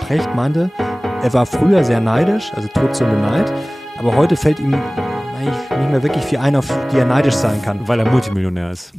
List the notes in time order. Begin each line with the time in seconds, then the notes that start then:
0.05 G#4 G#5
0.18 G#2 B3 G#4 A#4 F#5
0.79 G#2 B3 G#4 A#4 F#5
1.04 G#2 B3 G#4 A#4 F#5
1.53 B3 G#4 A#4 F#5
1.77 F#3 E4 G#4 A#4 D#5 F#5
2.15 F#3 E4 G#4 A#4 D#5 F#5
2.76 C#3 C#4 E4 B4 D#5
3.00 C#3 C#4 E4 B4 D#5
3.25 C#3 C#4 E4 B4 E5
3.38 C#3 C#4 E4 B4 D#5
4.12 G#2 B3 G#4 A#4 F#5
4.73 G#2 B3 G#4 A#4 F#5
4.97 G#2 B3 G#4 A#4 F#5
5.46 B3 G#4 A#4 F#5
5.71 F#3 E4 G#4 A#4 D#5 F#5
6.09 F#3 E4 G#4 A#4 D#5 F#5
6.69 C#3 C#4 E4 B4 D#5
6.94 C#3 C#4 E4 B4 D#5
7.18 C#3 C#4 E4 B4 E5
7.32 C#3 C#4 E4 B4 D#5
7.92 C#5 C#6
8.05 G#2 B3 G#4 A#4 F#5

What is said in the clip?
Precht meinte, er war früher sehr neidisch, also Todsünde Neid, aber heute fällt ihm eigentlich nicht mehr wirklich viel ein, auf die er neidisch sein kann. Weil er Multimillionär ist.